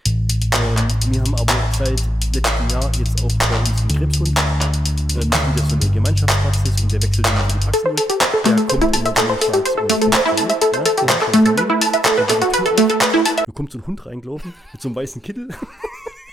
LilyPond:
<<
  \new Staff \with { instrumentName = "Synth pluck" } { \time 4/4 \key a \minor \tempo 4 = 125 r1 | r1 | r1 | r1 |
a'16 c''16 a'16 g'16 c''16 a'16 a16 a'16 c''16 e'16 a''16 e''16 a'16 c''16 a'16 g'16 | c''16 a'16 a16 a'16 c''16 e'16 a''16 e''16 a'16 c''16 a'16 g'16 c''16 a'16 a16 a'16 | b'16 e'16 a''16 e''16 a'16 b'16 a'16 fis'16 b'16 a'16 a16 a'16 b'16 e'16 a''16 e''16 | }
  \new Staff \with { instrumentName = "Analog synth bass" } { \clef bass \time 4/4 \key a \minor a,,1~ | a,,1 | d,1 | g,,1 |
r1 | r1 | r1 | }
  \new DrumStaff \with { instrumentName = "Drums" } \drummode { \time 4/4 hh8 hh16 hh16 <hc hh>8 <hc hh>16 hh16 hh16 hh16 hh16 hh16 <hc hh>8 hh16 hh16 | hh8 hh16 hh16 <hc hh>8 hh16 hh16 hh16 hh16 hh16 hh16 <hc hh>16 hc16 hh16 hh16 | hh8 hh16 hh16 <hc hh>8 <hc hh>16 hh16 hh16 hh16 hh16 hh16 <hc hh>8 hh16 hh16 | hh8 hh16 hh16 <hc hh>8 hh16 hh16 hh16 hh16 hh16 hh16 <hc hh>16 hc16 hh16 hh16 |
hh8 hho16 hh16 <hc hh>8 <hc hho>16 hh16 hh16 hh16 hho16 hh16 <hc hh>8 hho16 hh16 | hh8 hho16 hh16 <hc hh>8 hho16 hh16 hh16 hh16 hho16 hh16 <hc hh>16 hc16 hho16 hh16 | hh8 hho16 hh16 <hc hh>8 <hc hho>16 hh16 hh16 hh16 hho16 hh16 <hc hh>8 hho16 hh16 | }
>>